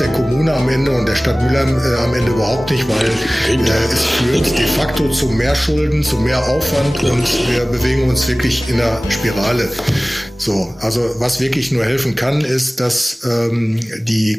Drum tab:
CC |------------------------|------------------------|------------------------|------------------------|
HH |x--x--x--x--x--x--x--x--|x--x--x--x--x--x--x--x--|x--x--x--x--x--x--x--x--|x--x--x--x--------------|
SD |------r-----------r-----|r-----------r--------r--|------r-----------r-----|r-----------o---o-o-o---|
BD |o--------o--o--------o--|o--------o--o--------o--|o--------o--o--------o--|o--------o--o-----------|

CC |x-----------------------|------------------------|
HH |------------------------|------------------------|
SD |------------------------|------------------------|
BD |o-----------------------|------------------------|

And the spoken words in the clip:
der Kommune am Ende und der Stadt Mülheim äh, am Ende überhaupt nicht, weil äh, es führt de facto zu mehr Schulden, zu mehr Aufwand und wir bewegen uns wirklich in der Spirale. So, also was wirklich nur helfen kann, ist, dass ähm, die